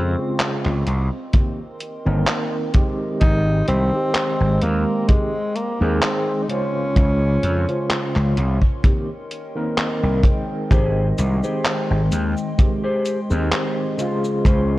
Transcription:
Already playing: slap bass F2, tine electric piano C#3 G#3 C4 F4, ambient pad C4 D#5 F5 C#6, tenor saxophone C4
0.18 tine electric piano C#3 G#3 C4 F4
0.40 clap, closed hi-hat
0.65 slap bass C#2, clap
0.86 slap bass C2, ambient pad A#4 D#5 G5 C6, closed hi-hat
1.33 tine electric piano D#3 A#3 C4 G4, kick, closed hi-hat
1.80 closed hi-hat
2.05 slap bass G1, tine electric piano D#3 A#3 C4 A#4
2.27 clap, closed hi-hat
2.73 tine electric piano D#3 G#3 C4 G4, kick, closed hi-hat
3.20 slap bass G#1, ambient pad G#3 G5 C6, tenor saxophone D#4, kick, closed hi-hat
3.68 slap bass C2, tenor saxophone C4, closed hi-hat
3.92 tine electric piano D#3 G#3 C4 G4
4.15 clap, closed hi-hat
4.41 slap bass G#1
4.62 slap bass D#2, tenor saxophone A#3, closed hi-hat
5.08 tine electric piano D#3 G#3 C4 G4, tenor saxophone G#3, kick, closed hi-hat
5.55 tenor saxophone A#3, closed hi-hat
5.80 slap bass D#2, tine electric piano D#3 G#3 C4 G#4
6.02 tenor saxophone C4, clap, closed hi-hat
6.43 tenor saxophone D#4
6.48 tine electric piano C#3 G#3 F4 C5, tenor saxophone C#4, closed hi-hat
6.96 slap bass C#2, ambient pad F5, kick, closed hi-hat
7.43 slap bass F2, closed hi-hat
7.68 tine electric piano C#3 G#3 F4 C5, closed hi-hat
7.90 clap, closed hi-hat
8.16 slap bass C#2, clap
8.37 slap bass C2, ambient pad A#4 D#5 G5, closed hi-hat
8.62 kick
8.83 tine electric piano D#3 A#3 C4 G4, kick, closed hi-hat
9.31 closed hi-hat
9.55 tine electric piano D#3 A#3 C4 A#4
9.78 clap, closed hi-hat
10.03 slap bass C2
10.23 tine electric piano D#3 G#3 C4 G5, kick, closed hi-hat
10.70 slap bass G#1, ambient pad G#3 G5 C6, clean electric guitar G4 G#4 C5, kick, closed hi-hat, cabasa
11.18 slap bass C2, closed hi-hat, cabasa
11.42 tine electric piano D#3 G#3 C4 G5, clean electric guitar G4 G#4 C5, cabasa
11.65 clap, closed hi-hat, cabasa
11.91 slap bass G#1
12.12 slap bass D#2, closed hi-hat, cabasa
12.37 cabasa
12.58 tine electric piano D#3 G#3 C4 G4, muted clean electric guitar stroke, kick, closed hi-hat, cabasa
12.84 clean electric guitar G4 G#4 C5
13.06 closed hi-hat, cabasa
13.30 slap bass D#2, tine electric piano D#3 G#3 C4, cabasa
13.52 clean electric guitar G4 G#4 C5, clap, closed hi-hat, cabasa
13.98 tine electric piano C#3 G#3 F4 C5, closed hi-hat, cabasa
14.25 cabasa
14.45 slap bass C#2, clean electric guitar C#4 F4 C5, ambient pad F5, kick, closed hi-hat, cabasa

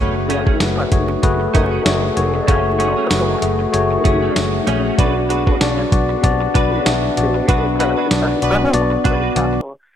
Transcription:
Already playing: clean electric guitar A3, tine electric piano A3 F#4
0.00 fingered electric bass F#1, analog synth pad A3 F#4 G#4, clean electric guitar C#4 G#4, tine electric piano G#4 C#5
0.29 tine electric piano A3 F#4 G#4 C#5, clean electric guitar A3 C#4 G#4, closed hi-hat
0.46 clean electric guitar A3 C#4 G#4, kick
0.60 fingered electric bass F#1, tine electric piano A3 F#4 G#4 B4, muted clean electric guitar stroke, snare, closed hi-hat, tambourine
0.77 muted clean electric guitar stroke
0.91 fingered electric bass F#1, tine electric piano A3 F#4 G#4 C#5, kick, closed hi-hat
1.09 muted clean electric guitar stroke
1.22 fingered electric bass F#1, tine electric piano A3 F#4 G#4 B4, muted clean electric guitar stroke, kick, closed hi-hat
1.40 muted clean electric guitar stroke
1.54 fingered electric bass F#1, clean electric guitar A3 C#4 G#4, tine electric piano A3 F#4 G#4 E5, kick, closed hi-hat
1.71 clean electric guitar A3 C#4 G#4
1.85 fingered electric bass F#1, tine electric piano A3 F#4 G#4 C#5, muted clean electric guitar stroke, snare, closed hi-hat, tambourine
2.02 muted clean electric guitar stroke
2.16 fingered electric bass F1, tine electric piano A3 F#4 G#4 C#5, closed hi-hat
2.34 muted clean electric guitar stroke
2.47 fingered electric bass F#1, clean electric guitar A3 C#4 G#4, tine electric piano A3 F#4 G#4 C#5, kick, closed hi-hat
2.79 clean electric guitar A3 C#4 G#4, tine electric piano A3 F#4 G#4 C#5, closed hi-hat
2.96 clean electric guitar A3 C#4 G#4
3.10 fingered electric bass F#1, tine electric piano A3 F#4 G#4 B4, snare, closed hi-hat, tambourine
3.28 muted clean electric guitar stroke
3.42 fingered electric bass F#1, tine electric piano A3 F#4 G#4 E5, closed hi-hat
3.59 muted clean electric guitar stroke
3.72 fingered electric bass F#1, tine electric piano A3 F#4 G#4 C#5, muted clean electric guitar stroke, closed hi-hat
3.91 muted clean electric guitar stroke
4.04 fingered electric bass F#1, tine electric piano A3 F#4 G#4 C#5, clean electric guitar A3 C#4 G#4, kick, closed hi-hat
4.21 clean electric guitar A3 C#4 G#4
4.35 fingered electric bass F#1, tine electric piano A3 F#4 G#4 E5, snare, closed hi-hat, tambourine
4.53 muted clean electric guitar stroke
4.66 fingered electric bass A#1, tine electric piano A3 F#4 G#4 C#5, clean electric guitar A3 C#4 G#4, closed hi-hat
4.84 clean electric guitar A3 C#4 G#4
4.98 fingered electric bass B1, tine electric piano B3 D4 F#4 D5, analog synth pad B3 D4, clean electric guitar D4 F#4 B4, kick, closed hi-hat
5.29 tine electric piano B3 D4 F#4 G#4, clean electric guitar D4 F#4 B4, closed hi-hat
5.46 clean electric guitar D4 F#4 B4, kick
5.61 fingered electric bass B1, tine electric piano B3 D4 F#4 D5, muted clean electric guitar stroke, snare, closed hi-hat, tambourine
5.78 muted clean electric guitar stroke
5.92 fingered electric bass B1, tine electric piano B3 D4 F#4 D5, kick, closed hi-hat
6.09 muted clean electric guitar stroke
6.23 fingered electric bass B1, tine electric piano B3 D4 F#4 D5, muted clean electric guitar stroke, kick, closed hi-hat
6.41 muted clean electric guitar stroke
6.54 fingered electric bass B1, tine electric piano B3 D4 F#4 D5, clean electric guitar D4 F#4 B4, kick, closed hi-hat
6.72 clean electric guitar D4 F#4 B4
6.86 fingered electric bass B1, tine electric piano B3 D4 F#4 E5, muted clean electric guitar stroke, snare, closed hi-hat, tambourine
7.03 muted clean electric guitar stroke
7.17 fingered electric bass A#1, tine electric piano B3 D4 F#4 D5, closed hi-hat
7.34 muted clean electric guitar stroke
7.48 fingered electric bass B1, tine electric piano B3 D4 F#4 B4, clean electric guitar D4 F#4 B4, kick, closed hi-hat
7.79 tine electric piano B3 D4 F#4 B4, clean electric guitar D4 F#4 B4, closed hi-hat
7.97 clean electric guitar D4 F#4 B4
8.11 fingered electric bass B1, tine electric piano B3 D4 F#4 D5, muted clean electric guitar stroke, snare, closed hi-hat, tambourine
8.28 muted clean electric guitar stroke
8.42 fingered electric bass B1, horn section F#3 B3 D4 B4, tine electric piano B3 D4 F#4 D5, closed hi-hat
8.59 muted clean electric guitar stroke
8.73 fingered electric bass B1, tine electric piano B3 D4 F#4 D5, muted clean electric guitar stroke, closed hi-hat
8.90 muted clean electric guitar stroke
9.04 fingered electric bass B1, tine electric piano B3 D4 F#4 D5, clean electric guitar D4 F#4 B4, kick, closed hi-hat
9.22 clean electric guitar D4 F#4 B4
9.35 fingered electric bass B1, tine electric piano B3 D4 F#4 D5, muted clean electric guitar stroke, closed hi-hat, high tom
9.53 muted clean electric guitar stroke

